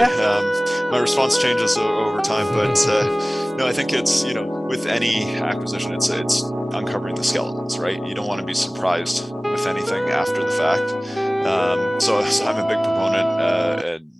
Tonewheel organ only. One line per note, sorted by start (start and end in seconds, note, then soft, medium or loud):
0.02 5.11 E3 medium
0.02 5.11 G#3 medium
0.02 5.10 C#4 medium
0.02 5.11 D4 medium
0.02 5.11 F#4 medium
0.02 5.11 B4 medium
5.14 10.24 B2 medium
5.14 10.24 A3 medium
5.14 10.24 C#4 medium
5.14 10.24 D#4 medium
5.14 10.24 F#4 medium
5.14 10.24 G#4 medium
10.27 13.81 A2 medium
10.27 13.81 B3 medium
10.27 13.81 C#4 medium
10.27 13.81 E4 medium
10.27 13.81 G4 medium
10.27 13.81 F#5 medium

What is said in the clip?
Yeah. Um, my response changes o- over time, but uh, no, I think it's you know with any acquisition, it's it's uncovering the skeletons, right? You don't want to be surprised with anything after the fact. Um, so, so I'm a big proponent, uh, and